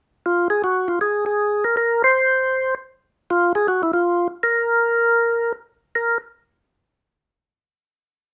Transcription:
0.26 F4
0.50 G#4
0.64 F#4
0.88 F4
1.01 G#4
1.26 G#4
1.64 A#4
1.77 A#4
2.04 C5
3.30 F4
3.55 G#4
3.68 F#4
3.83 E4
3.93 F4
4.43 A#4
5.95 A#4

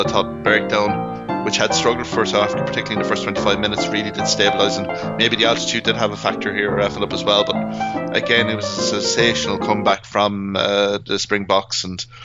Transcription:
0.05 D#2 F4 G4 D5
0.46 G3 C4 D#4 F4 A#4 C5 F5
0.88 A#1 A#4 C5 G5
1.28 G3 C4 D#4 F4 C5 F5 A5
1.70 E2 E3 B4 D5 G5
2.12 G3 D4 E4 F#4
2.40 F4 G4 C5
2.53 A1 C#3
2.95 G3 A3 C#4 F4 G4 C5 D#5
3.36 D2 F4 A4 D5
3.77 F3 C4 D4 E4 A4 C5 F5
4.19 A1 C5 E5 G5
4.46 C5 E5 G5
4.60 F3 C4 D4 E4
4.89 A4 C5 F5
5.02 A1
5.43 F3 C4 D4 E4
5.85 A1
6.27 A3 A#3 C#4 G4
6.68 D2 D3
7.10 F3 C4 D4 E4
7.38 E5
7.52 A1 A2 F5
7.80 G5
7.94 F3 C4 D4 E4 E5
8.23 D5
8.36 G#2 D#5
8.63 D5
8.77 F#3 G#3 A#3 C4 F4 C5
9.04 A#4
9.19 D#2 C5
9.44 A#4
9.60 F#3 G#3 A#3 C4 F4 G#4
9.86 G4

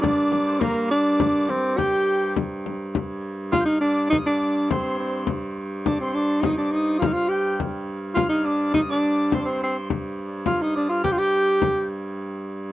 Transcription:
Already playing: G2 A#4 C5
0.02 D4 D5 D6, frame drum
0.32 frame drum
0.47 C5
0.60 A#3 A#4 A#5, frame drum
0.90 D4 D5 D6
1.20 frame drum
1.49 C4, frame drum
1.77 G4 G5 G6, frame drum
2.36 frame drum
2.66 frame drum
2.94 G2, frame drum
3.52 F4 F5 F6, frame drum
3.61 G6
3.66 D#4 F6
3.81 D4 D5, frame drum
3.85 D6
4.10 D#4 D#5 D#6, frame drum
4.25 D4 D5 D6
4.42 frame drum
4.70 C4 C5 C6, frame drum
4.99 C4 C5, frame drum
5.27 frame drum
5.57 frame drum
5.85 D4 D5 D6 D#6, frame drum
6.01 C4 C5 C6
6.14 D4 D5, frame drum
6.41 D#4 D#5 D#6, frame drum
6.58 D4 D5 D6
6.71 D#4 D#6, frame drum
6.99 F4 F5 F6, frame drum
7.06 D#4
7.13 F4 F6
7.28 G4 G5 G6
7.60 G2, frame drum
7.89 frame drum
8.15 F4 F5 F6, frame drum
8.29 D#4 D#5
8.45 D4 D5 D6, frame drum
8.74 D#4 D#5 D#6, frame drum
8.89 D4 D5 D6
9.03 frame drum
9.32 C4 C5 C6, frame drum
9.37 D4
9.45 C4 C6
9.61 C4 C5 C6, frame drum
9.90 frame drum
10.18 frame drum
10.46 F4 F5 F6, frame drum
10.62 D#4 D#6
10.75 D4 D5, frame drum
10.89 F4 F6
11.04 G4 G5 G6, frame drum
11.12 F4
11.17 G4 G5 G6
11.33 frame drum
11.62 frame drum
12.21 G2

